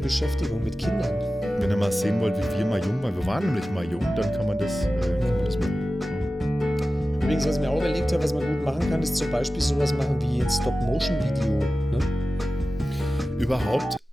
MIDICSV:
0, 0, Header, 1, 5, 480
1, 0, Start_track
1, 0, Key_signature, 1, "major"
1, 0, Tempo, 399202
1, 980, Time_signature, 4, 2, 24, 8
1, 16798, End_track
2, 0, Start_track
2, 0, Title_t, "Vibraphone"
2, 0, Program_c, 0, 11
2, 1006, Note_on_c, 0, 76, 84
2, 1237, Note_on_c, 0, 74, 84
2, 1240, Note_off_c, 0, 76, 0
2, 1677, Note_off_c, 0, 74, 0
2, 1705, Note_on_c, 0, 71, 79
2, 2184, Note_off_c, 0, 71, 0
2, 2199, Note_on_c, 0, 71, 74
2, 2430, Note_on_c, 0, 74, 75
2, 2437, Note_off_c, 0, 71, 0
2, 2654, Note_off_c, 0, 74, 0
2, 2668, Note_on_c, 0, 74, 66
2, 3338, Note_off_c, 0, 74, 0
2, 4859, Note_on_c, 0, 76, 93
2, 5066, Note_off_c, 0, 76, 0
2, 5084, Note_on_c, 0, 74, 94
2, 5811, Note_on_c, 0, 72, 90
2, 5816, Note_off_c, 0, 74, 0
2, 6245, Note_off_c, 0, 72, 0
2, 6288, Note_on_c, 0, 71, 87
2, 6523, Note_off_c, 0, 71, 0
2, 6531, Note_on_c, 0, 69, 70
2, 8150, Note_off_c, 0, 69, 0
2, 8722, Note_on_c, 0, 76, 68
2, 8927, Note_off_c, 0, 76, 0
2, 8945, Note_on_c, 0, 74, 74
2, 9158, Note_off_c, 0, 74, 0
2, 9225, Note_on_c, 0, 73, 60
2, 9418, Note_off_c, 0, 73, 0
2, 9430, Note_on_c, 0, 72, 75
2, 9640, Note_off_c, 0, 72, 0
2, 9693, Note_on_c, 0, 71, 66
2, 10107, Note_off_c, 0, 71, 0
2, 12569, Note_on_c, 0, 80, 85
2, 12768, Note_off_c, 0, 80, 0
2, 12785, Note_on_c, 0, 78, 74
2, 12996, Note_off_c, 0, 78, 0
2, 13037, Note_on_c, 0, 76, 70
2, 13242, Note_off_c, 0, 76, 0
2, 13258, Note_on_c, 0, 75, 77
2, 13472, Note_off_c, 0, 75, 0
2, 13523, Note_on_c, 0, 73, 60
2, 13939, Note_off_c, 0, 73, 0
2, 16419, Note_on_c, 0, 81, 79
2, 16611, Note_off_c, 0, 81, 0
2, 16633, Note_on_c, 0, 79, 83
2, 16798, Note_off_c, 0, 79, 0
2, 16798, End_track
3, 0, Start_track
3, 0, Title_t, "Nylon-string guitar"
3, 0, Program_c, 1, 24
3, 0, Note_on_c, 1, 61, 45
3, 0, Note_on_c, 1, 64, 45
3, 0, Note_on_c, 1, 70, 49
3, 25, Note_on_c, 1, 49, 50
3, 227, Note_off_c, 1, 61, 0
3, 227, Note_off_c, 1, 64, 0
3, 233, Note_off_c, 1, 70, 0
3, 261, Note_on_c, 1, 62, 53
3, 269, Note_on_c, 1, 64, 55
3, 272, Note_on_c, 1, 70, 58
3, 479, Note_off_c, 1, 49, 0
3, 942, Note_off_c, 1, 62, 0
3, 947, Note_off_c, 1, 64, 0
3, 947, Note_off_c, 1, 70, 0
3, 987, Note_on_c, 1, 47, 47
3, 990, Note_on_c, 1, 57, 46
3, 991, Note_on_c, 1, 62, 46
3, 996, Note_on_c, 1, 66, 52
3, 1665, Note_off_c, 1, 57, 0
3, 1668, Note_off_c, 1, 62, 0
3, 1670, Note_off_c, 1, 66, 0
3, 1708, Note_on_c, 1, 57, 53
3, 1713, Note_on_c, 1, 62, 57
3, 1716, Note_on_c, 1, 66, 65
3, 1921, Note_off_c, 1, 47, 0
3, 1942, Note_on_c, 1, 54, 50
3, 2387, Note_off_c, 1, 57, 0
3, 2390, Note_off_c, 1, 62, 0
3, 2390, Note_off_c, 1, 66, 0
3, 2419, Note_on_c, 1, 57, 48
3, 2426, Note_on_c, 1, 62, 46
3, 2430, Note_on_c, 1, 66, 46
3, 2863, Note_off_c, 1, 57, 0
3, 2866, Note_off_c, 1, 62, 0
3, 2867, Note_off_c, 1, 66, 0
3, 2879, Note_off_c, 1, 54, 0
3, 2900, Note_on_c, 1, 47, 50
3, 2903, Note_on_c, 1, 57, 46
3, 2913, Note_on_c, 1, 62, 49
3, 2913, Note_on_c, 1, 66, 56
3, 3344, Note_off_c, 1, 57, 0
3, 3346, Note_off_c, 1, 62, 0
3, 3350, Note_off_c, 1, 66, 0
3, 3378, Note_on_c, 1, 57, 44
3, 3381, Note_on_c, 1, 62, 45
3, 3383, Note_on_c, 1, 66, 46
3, 3839, Note_off_c, 1, 47, 0
3, 3854, Note_on_c, 1, 54, 52
3, 3858, Note_off_c, 1, 57, 0
3, 3859, Note_off_c, 1, 62, 0
3, 3861, Note_off_c, 1, 66, 0
3, 4095, Note_on_c, 1, 57, 51
3, 4100, Note_on_c, 1, 62, 54
3, 4102, Note_on_c, 1, 66, 57
3, 4781, Note_off_c, 1, 57, 0
3, 4784, Note_off_c, 1, 62, 0
3, 4784, Note_off_c, 1, 66, 0
3, 4795, Note_off_c, 1, 54, 0
3, 4817, Note_on_c, 1, 45, 52
3, 4818, Note_on_c, 1, 54, 52
3, 4823, Note_on_c, 1, 60, 48
3, 4830, Note_on_c, 1, 64, 55
3, 5298, Note_off_c, 1, 54, 0
3, 5302, Note_off_c, 1, 60, 0
3, 5303, Note_off_c, 1, 64, 0
3, 5537, Note_on_c, 1, 54, 57
3, 5544, Note_on_c, 1, 60, 58
3, 5551, Note_on_c, 1, 64, 70
3, 5757, Note_off_c, 1, 45, 0
3, 5780, Note_on_c, 1, 45, 52
3, 6222, Note_off_c, 1, 54, 0
3, 6226, Note_off_c, 1, 60, 0
3, 6229, Note_off_c, 1, 64, 0
3, 6264, Note_on_c, 1, 54, 47
3, 6271, Note_on_c, 1, 60, 44
3, 6280, Note_on_c, 1, 64, 52
3, 6706, Note_off_c, 1, 54, 0
3, 6710, Note_off_c, 1, 60, 0
3, 6712, Note_off_c, 1, 64, 0
3, 6718, Note_off_c, 1, 45, 0
3, 6743, Note_on_c, 1, 55, 51
3, 6748, Note_on_c, 1, 59, 50
3, 6751, Note_on_c, 1, 66, 56
3, 6759, Note_on_c, 1, 69, 56
3, 7055, Note_off_c, 1, 59, 0
3, 7057, Note_off_c, 1, 66, 0
3, 7059, Note_off_c, 1, 69, 0
3, 7225, Note_on_c, 1, 59, 53
3, 7235, Note_on_c, 1, 66, 44
3, 7239, Note_on_c, 1, 69, 49
3, 7680, Note_off_c, 1, 55, 0
3, 7696, Note_on_c, 1, 50, 52
3, 7702, Note_off_c, 1, 59, 0
3, 7707, Note_off_c, 1, 66, 0
3, 7708, Note_off_c, 1, 69, 0
3, 7937, Note_on_c, 1, 59, 57
3, 7944, Note_on_c, 1, 66, 53
3, 7945, Note_on_c, 1, 69, 57
3, 8622, Note_off_c, 1, 59, 0
3, 8625, Note_off_c, 1, 69, 0
3, 8626, Note_off_c, 1, 66, 0
3, 8636, Note_off_c, 1, 50, 0
3, 8663, Note_on_c, 1, 55, 53
3, 8669, Note_on_c, 1, 59, 53
3, 8675, Note_on_c, 1, 66, 52
3, 8677, Note_on_c, 1, 69, 55
3, 9347, Note_off_c, 1, 59, 0
3, 9348, Note_off_c, 1, 66, 0
3, 9352, Note_off_c, 1, 69, 0
3, 9374, Note_on_c, 1, 59, 60
3, 9378, Note_on_c, 1, 66, 59
3, 9380, Note_on_c, 1, 69, 69
3, 9600, Note_off_c, 1, 55, 0
3, 9611, Note_on_c, 1, 50, 50
3, 10060, Note_off_c, 1, 59, 0
3, 10061, Note_off_c, 1, 66, 0
3, 10063, Note_off_c, 1, 69, 0
3, 10099, Note_on_c, 1, 59, 50
3, 10106, Note_on_c, 1, 66, 51
3, 10110, Note_on_c, 1, 69, 55
3, 10410, Note_off_c, 1, 59, 0
3, 10414, Note_off_c, 1, 66, 0
3, 10414, Note_off_c, 1, 69, 0
3, 10552, Note_off_c, 1, 50, 0
3, 10579, Note_on_c, 1, 55, 55
3, 10584, Note_on_c, 1, 59, 53
3, 10586, Note_on_c, 1, 66, 51
3, 10594, Note_on_c, 1, 69, 58
3, 11023, Note_off_c, 1, 59, 0
3, 11026, Note_off_c, 1, 66, 0
3, 11030, Note_off_c, 1, 69, 0
3, 11058, Note_on_c, 1, 59, 51
3, 11066, Note_on_c, 1, 66, 47
3, 11067, Note_on_c, 1, 69, 51
3, 11516, Note_off_c, 1, 55, 0
3, 11544, Note_on_c, 1, 50, 55
3, 11741, Note_off_c, 1, 59, 0
3, 11743, Note_off_c, 1, 66, 0
3, 11745, Note_off_c, 1, 69, 0
3, 11775, Note_on_c, 1, 59, 57
3, 11785, Note_on_c, 1, 66, 56
3, 11785, Note_on_c, 1, 69, 62
3, 12460, Note_off_c, 1, 59, 0
3, 12462, Note_off_c, 1, 66, 0
3, 12464, Note_off_c, 1, 69, 0
3, 12478, Note_off_c, 1, 50, 0
3, 12501, Note_on_c, 1, 54, 52
3, 12506, Note_on_c, 1, 61, 52
3, 12508, Note_on_c, 1, 64, 52
3, 12515, Note_on_c, 1, 70, 58
3, 12979, Note_off_c, 1, 61, 0
3, 12981, Note_off_c, 1, 64, 0
3, 12983, Note_off_c, 1, 70, 0
3, 13228, Note_on_c, 1, 61, 61
3, 13233, Note_on_c, 1, 64, 55
3, 13236, Note_on_c, 1, 70, 62
3, 13436, Note_off_c, 1, 54, 0
3, 13461, Note_on_c, 1, 49, 53
3, 13905, Note_off_c, 1, 61, 0
3, 13907, Note_off_c, 1, 64, 0
3, 13908, Note_off_c, 1, 70, 0
3, 13952, Note_on_c, 1, 61, 49
3, 13957, Note_on_c, 1, 64, 51
3, 13963, Note_on_c, 1, 70, 53
3, 14386, Note_off_c, 1, 61, 0
3, 14389, Note_off_c, 1, 64, 0
3, 14391, Note_off_c, 1, 70, 0
3, 14395, Note_off_c, 1, 49, 0
3, 14426, Note_on_c, 1, 61, 53
3, 14431, Note_on_c, 1, 54, 54
3, 14434, Note_on_c, 1, 64, 53
3, 14439, Note_on_c, 1, 70, 55
3, 14863, Note_off_c, 1, 61, 0
3, 14865, Note_off_c, 1, 64, 0
3, 14870, Note_off_c, 1, 70, 0
3, 14909, Note_on_c, 1, 61, 50
3, 14919, Note_on_c, 1, 64, 51
3, 14922, Note_on_c, 1, 70, 48
3, 15359, Note_off_c, 1, 54, 0
3, 15387, Note_on_c, 1, 49, 54
3, 15584, Note_off_c, 1, 61, 0
3, 15589, Note_off_c, 1, 64, 0
3, 15590, Note_off_c, 1, 70, 0
3, 15621, Note_on_c, 1, 62, 58
3, 15629, Note_on_c, 1, 70, 56
3, 15630, Note_on_c, 1, 64, 59
3, 15837, Note_off_c, 1, 49, 0
3, 16300, Note_off_c, 1, 62, 0
3, 16302, Note_off_c, 1, 64, 0
3, 16303, Note_off_c, 1, 70, 0
3, 16341, Note_on_c, 1, 47, 56
3, 16344, Note_on_c, 1, 57, 55
3, 16349, Note_on_c, 1, 62, 50
3, 16351, Note_on_c, 1, 66, 57
3, 16798, Note_off_c, 1, 47, 0
3, 16798, Note_off_c, 1, 57, 0
3, 16798, Note_off_c, 1, 62, 0
3, 16798, Note_off_c, 1, 66, 0
3, 16798, End_track
4, 0, Start_track
4, 0, Title_t, "Upright bass"
4, 0, Program_c, 2, 32
4, 30, Note_on_c, 2, 37, 80
4, 472, Note_off_c, 2, 37, 0
4, 502, Note_on_c, 2, 30, 76
4, 948, Note_off_c, 2, 30, 0
4, 984, Note_on_c, 2, 35, 72
4, 1895, Note_off_c, 2, 35, 0
4, 1945, Note_on_c, 2, 42, 86
4, 2856, Note_off_c, 2, 42, 0
4, 2902, Note_on_c, 2, 35, 73
4, 3815, Note_off_c, 2, 35, 0
4, 3864, Note_on_c, 2, 42, 83
4, 4776, Note_off_c, 2, 42, 0
4, 4826, Note_on_c, 2, 33, 74
4, 5737, Note_off_c, 2, 33, 0
4, 5786, Note_on_c, 2, 33, 84
4, 6697, Note_off_c, 2, 33, 0
4, 6744, Note_on_c, 2, 31, 81
4, 7656, Note_off_c, 2, 31, 0
4, 7706, Note_on_c, 2, 38, 94
4, 8617, Note_off_c, 2, 38, 0
4, 8671, Note_on_c, 2, 31, 81
4, 9579, Note_off_c, 2, 31, 0
4, 9621, Note_on_c, 2, 38, 84
4, 10533, Note_off_c, 2, 38, 0
4, 10586, Note_on_c, 2, 31, 82
4, 11496, Note_off_c, 2, 31, 0
4, 11543, Note_on_c, 2, 38, 96
4, 12453, Note_off_c, 2, 38, 0
4, 12511, Note_on_c, 2, 30, 87
4, 13417, Note_off_c, 2, 30, 0
4, 13469, Note_on_c, 2, 37, 99
4, 14375, Note_off_c, 2, 37, 0
4, 14428, Note_on_c, 2, 30, 82
4, 15334, Note_off_c, 2, 30, 0
4, 15390, Note_on_c, 2, 37, 98
4, 15829, Note_off_c, 2, 37, 0
4, 15866, Note_on_c, 2, 30, 90
4, 16307, Note_off_c, 2, 30, 0
4, 16344, Note_on_c, 2, 35, 90
4, 16798, Note_off_c, 2, 35, 0
4, 16798, End_track
5, 0, Start_track
5, 0, Title_t, "Drums"
5, 25, Note_on_c, 9, 36, 52
5, 28, Note_on_c, 9, 42, 34
5, 146, Note_off_c, 9, 36, 0
5, 149, Note_off_c, 9, 42, 0
5, 265, Note_on_c, 9, 42, 22
5, 385, Note_off_c, 9, 42, 0
5, 510, Note_on_c, 9, 37, 48
5, 510, Note_on_c, 9, 42, 34
5, 630, Note_off_c, 9, 37, 0
5, 630, Note_off_c, 9, 42, 0
5, 747, Note_on_c, 9, 36, 45
5, 755, Note_on_c, 9, 42, 22
5, 868, Note_off_c, 9, 36, 0
5, 875, Note_off_c, 9, 42, 0
5, 987, Note_on_c, 9, 36, 48
5, 991, Note_on_c, 9, 42, 36
5, 1107, Note_off_c, 9, 36, 0
5, 1111, Note_off_c, 9, 42, 0
5, 1226, Note_on_c, 9, 37, 47
5, 1226, Note_on_c, 9, 42, 20
5, 1346, Note_off_c, 9, 37, 0
5, 1346, Note_off_c, 9, 42, 0
5, 1469, Note_on_c, 9, 42, 36
5, 1589, Note_off_c, 9, 42, 0
5, 1709, Note_on_c, 9, 42, 20
5, 1829, Note_off_c, 9, 42, 0
5, 1939, Note_on_c, 9, 42, 35
5, 1944, Note_on_c, 9, 36, 50
5, 2059, Note_off_c, 9, 42, 0
5, 2064, Note_off_c, 9, 36, 0
5, 2183, Note_on_c, 9, 37, 50
5, 2183, Note_on_c, 9, 42, 23
5, 2303, Note_off_c, 9, 37, 0
5, 2303, Note_off_c, 9, 42, 0
5, 2418, Note_on_c, 9, 42, 38
5, 2538, Note_off_c, 9, 42, 0
5, 2658, Note_on_c, 9, 42, 23
5, 2778, Note_off_c, 9, 42, 0
5, 2901, Note_on_c, 9, 37, 50
5, 2901, Note_on_c, 9, 42, 38
5, 2903, Note_on_c, 9, 36, 50
5, 3022, Note_off_c, 9, 37, 0
5, 3022, Note_off_c, 9, 42, 0
5, 3023, Note_off_c, 9, 36, 0
5, 3149, Note_on_c, 9, 42, 23
5, 3270, Note_off_c, 9, 42, 0
5, 3384, Note_on_c, 9, 37, 52
5, 3384, Note_on_c, 9, 42, 40
5, 3504, Note_off_c, 9, 37, 0
5, 3504, Note_off_c, 9, 42, 0
5, 3621, Note_on_c, 9, 42, 23
5, 3741, Note_off_c, 9, 42, 0
5, 3864, Note_on_c, 9, 42, 37
5, 3865, Note_on_c, 9, 36, 51
5, 3984, Note_off_c, 9, 42, 0
5, 3986, Note_off_c, 9, 36, 0
5, 4111, Note_on_c, 9, 42, 24
5, 4231, Note_off_c, 9, 42, 0
5, 4345, Note_on_c, 9, 37, 50
5, 4345, Note_on_c, 9, 42, 39
5, 4465, Note_off_c, 9, 37, 0
5, 4465, Note_off_c, 9, 42, 0
5, 4584, Note_on_c, 9, 42, 23
5, 4704, Note_off_c, 9, 42, 0
5, 4825, Note_on_c, 9, 36, 47
5, 4828, Note_on_c, 9, 42, 38
5, 4945, Note_off_c, 9, 36, 0
5, 4948, Note_off_c, 9, 42, 0
5, 5062, Note_on_c, 9, 37, 52
5, 5062, Note_on_c, 9, 42, 22
5, 5182, Note_off_c, 9, 37, 0
5, 5182, Note_off_c, 9, 42, 0
5, 5303, Note_on_c, 9, 42, 39
5, 5423, Note_off_c, 9, 42, 0
5, 5542, Note_on_c, 9, 42, 22
5, 5663, Note_off_c, 9, 42, 0
5, 5784, Note_on_c, 9, 36, 56
5, 5785, Note_on_c, 9, 42, 38
5, 5904, Note_off_c, 9, 36, 0
5, 5905, Note_off_c, 9, 42, 0
5, 6026, Note_on_c, 9, 37, 54
5, 6026, Note_on_c, 9, 42, 24
5, 6146, Note_off_c, 9, 37, 0
5, 6146, Note_off_c, 9, 42, 0
5, 6265, Note_on_c, 9, 42, 37
5, 6386, Note_off_c, 9, 42, 0
5, 6508, Note_on_c, 9, 42, 23
5, 6629, Note_off_c, 9, 42, 0
5, 6744, Note_on_c, 9, 36, 54
5, 6745, Note_on_c, 9, 37, 49
5, 6745, Note_on_c, 9, 42, 38
5, 6865, Note_off_c, 9, 36, 0
5, 6865, Note_off_c, 9, 37, 0
5, 6865, Note_off_c, 9, 42, 0
5, 6979, Note_on_c, 9, 42, 24
5, 7099, Note_off_c, 9, 42, 0
5, 7221, Note_on_c, 9, 37, 56
5, 7221, Note_on_c, 9, 42, 43
5, 7341, Note_off_c, 9, 37, 0
5, 7341, Note_off_c, 9, 42, 0
5, 7463, Note_on_c, 9, 42, 23
5, 7466, Note_on_c, 9, 36, 47
5, 7584, Note_off_c, 9, 42, 0
5, 7586, Note_off_c, 9, 36, 0
5, 7704, Note_on_c, 9, 42, 42
5, 7705, Note_on_c, 9, 36, 52
5, 7824, Note_off_c, 9, 42, 0
5, 7825, Note_off_c, 9, 36, 0
5, 7947, Note_on_c, 9, 42, 26
5, 8067, Note_off_c, 9, 42, 0
5, 8186, Note_on_c, 9, 37, 51
5, 8186, Note_on_c, 9, 42, 38
5, 8306, Note_off_c, 9, 37, 0
5, 8306, Note_off_c, 9, 42, 0
5, 8426, Note_on_c, 9, 36, 52
5, 8429, Note_on_c, 9, 42, 26
5, 8546, Note_off_c, 9, 36, 0
5, 8550, Note_off_c, 9, 42, 0
5, 8667, Note_on_c, 9, 36, 54
5, 8671, Note_on_c, 9, 42, 38
5, 8787, Note_off_c, 9, 36, 0
5, 8791, Note_off_c, 9, 42, 0
5, 8912, Note_on_c, 9, 37, 51
5, 8912, Note_on_c, 9, 42, 23
5, 9032, Note_off_c, 9, 37, 0
5, 9032, Note_off_c, 9, 42, 0
5, 9151, Note_on_c, 9, 42, 42
5, 9271, Note_off_c, 9, 42, 0
5, 9385, Note_on_c, 9, 42, 24
5, 9505, Note_off_c, 9, 42, 0
5, 9623, Note_on_c, 9, 36, 55
5, 9625, Note_on_c, 9, 42, 38
5, 9743, Note_off_c, 9, 36, 0
5, 9745, Note_off_c, 9, 42, 0
5, 9864, Note_on_c, 9, 37, 54
5, 9864, Note_on_c, 9, 42, 25
5, 9984, Note_off_c, 9, 37, 0
5, 9984, Note_off_c, 9, 42, 0
5, 10105, Note_on_c, 9, 42, 38
5, 10226, Note_off_c, 9, 42, 0
5, 10342, Note_on_c, 9, 42, 24
5, 10462, Note_off_c, 9, 42, 0
5, 10583, Note_on_c, 9, 36, 55
5, 10587, Note_on_c, 9, 37, 55
5, 10587, Note_on_c, 9, 42, 42
5, 10703, Note_off_c, 9, 36, 0
5, 10708, Note_off_c, 9, 37, 0
5, 10708, Note_off_c, 9, 42, 0
5, 10830, Note_on_c, 9, 42, 25
5, 10950, Note_off_c, 9, 42, 0
5, 11069, Note_on_c, 9, 37, 59
5, 11069, Note_on_c, 9, 42, 45
5, 11189, Note_off_c, 9, 37, 0
5, 11189, Note_off_c, 9, 42, 0
5, 11311, Note_on_c, 9, 42, 25
5, 11432, Note_off_c, 9, 42, 0
5, 11542, Note_on_c, 9, 42, 43
5, 11544, Note_on_c, 9, 36, 52
5, 11662, Note_off_c, 9, 42, 0
5, 11665, Note_off_c, 9, 36, 0
5, 11794, Note_on_c, 9, 42, 26
5, 11914, Note_off_c, 9, 42, 0
5, 12026, Note_on_c, 9, 37, 53
5, 12026, Note_on_c, 9, 42, 38
5, 12146, Note_off_c, 9, 37, 0
5, 12146, Note_off_c, 9, 42, 0
5, 12267, Note_on_c, 9, 42, 26
5, 12387, Note_off_c, 9, 42, 0
5, 12507, Note_on_c, 9, 36, 60
5, 12511, Note_on_c, 9, 42, 40
5, 12627, Note_off_c, 9, 36, 0
5, 12631, Note_off_c, 9, 42, 0
5, 12743, Note_on_c, 9, 37, 55
5, 12743, Note_on_c, 9, 42, 25
5, 12864, Note_off_c, 9, 37, 0
5, 12864, Note_off_c, 9, 42, 0
5, 12985, Note_on_c, 9, 42, 39
5, 13105, Note_off_c, 9, 42, 0
5, 13228, Note_on_c, 9, 42, 23
5, 13348, Note_off_c, 9, 42, 0
5, 13466, Note_on_c, 9, 42, 37
5, 13469, Note_on_c, 9, 36, 59
5, 13586, Note_off_c, 9, 42, 0
5, 13589, Note_off_c, 9, 36, 0
5, 13710, Note_on_c, 9, 37, 61
5, 13710, Note_on_c, 9, 42, 24
5, 13830, Note_off_c, 9, 37, 0
5, 13830, Note_off_c, 9, 42, 0
5, 13947, Note_on_c, 9, 42, 39
5, 14067, Note_off_c, 9, 42, 0
5, 14187, Note_on_c, 9, 42, 24
5, 14307, Note_off_c, 9, 42, 0
5, 14426, Note_on_c, 9, 37, 57
5, 14426, Note_on_c, 9, 42, 40
5, 14428, Note_on_c, 9, 36, 57
5, 14546, Note_off_c, 9, 37, 0
5, 14546, Note_off_c, 9, 42, 0
5, 14549, Note_off_c, 9, 36, 0
5, 14666, Note_on_c, 9, 42, 26
5, 14786, Note_off_c, 9, 42, 0
5, 14902, Note_on_c, 9, 37, 63
5, 14902, Note_on_c, 9, 42, 47
5, 15022, Note_off_c, 9, 37, 0
5, 15022, Note_off_c, 9, 42, 0
5, 15146, Note_on_c, 9, 42, 26
5, 15148, Note_on_c, 9, 36, 49
5, 15266, Note_off_c, 9, 42, 0
5, 15269, Note_off_c, 9, 36, 0
5, 15379, Note_on_c, 9, 42, 42
5, 15387, Note_on_c, 9, 36, 51
5, 15500, Note_off_c, 9, 42, 0
5, 15507, Note_off_c, 9, 36, 0
5, 15623, Note_on_c, 9, 42, 27
5, 15743, Note_off_c, 9, 42, 0
5, 15859, Note_on_c, 9, 37, 60
5, 15859, Note_on_c, 9, 42, 43
5, 15980, Note_off_c, 9, 37, 0
5, 15980, Note_off_c, 9, 42, 0
5, 16100, Note_on_c, 9, 42, 28
5, 16105, Note_on_c, 9, 36, 52
5, 16220, Note_off_c, 9, 42, 0
5, 16225, Note_off_c, 9, 36, 0
5, 16337, Note_on_c, 9, 42, 42
5, 16345, Note_on_c, 9, 36, 56
5, 16458, Note_off_c, 9, 42, 0
5, 16466, Note_off_c, 9, 36, 0
5, 16577, Note_on_c, 9, 37, 57
5, 16577, Note_on_c, 9, 42, 26
5, 16698, Note_off_c, 9, 37, 0
5, 16698, Note_off_c, 9, 42, 0
5, 16798, End_track
0, 0, End_of_file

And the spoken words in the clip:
Beschäftigung mit Kindern. Wenn ihr mal sehen wollt, wie wir mal jung waren, wir waren nämlich mal jung, dann kann man das, äh, kann man das machen. Mhm. Übrigens, was ich mir auch überlegt habe, was man gut machen kann, ist zum Beispiel sowas machen wie ein Stop-Motion-Video. Ne? Überhaupt